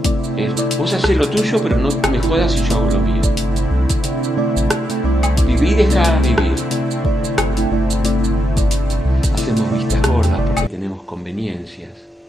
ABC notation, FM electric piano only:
X:1
M:4/4
L:1/16
Q:"Swing 16ths" 1/4=90
K:C
V:1 name="FM electric piano"
[C,A,Ed]3 [C,A,Ed]4- [C,A,Ed] [C,A,Ed]2 [C,A,Ed]3 [C,A,Eg] [C,A,Ed]2 | [C,A,Ed]3 [C,A,Ed]4- [C,A,Ed] [C,A,Ed]2 [C,A,Ed]3 [C,A,Eg] [C,A,Ed]2 | [C,A,Ed]3 [C,A,Ed]4- [C,A,Ed] [C,A,Ed]2 [C,A,Ed]3 [C,A,Eg] [C,A,Ed]2 | [C,A,Ed]3 [C,A,Ed]4- [C,A,Ed] [C,A,Ed]2 [C,A,Ed]3 [C,A,Eg] [C,A,Ed]2 |]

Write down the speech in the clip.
es, vos haces lo tuyo, pero no me jodas si yo hago lo mío. Viví y deja vivir. Hacemos vistas gordas porque tenemos conveniencias.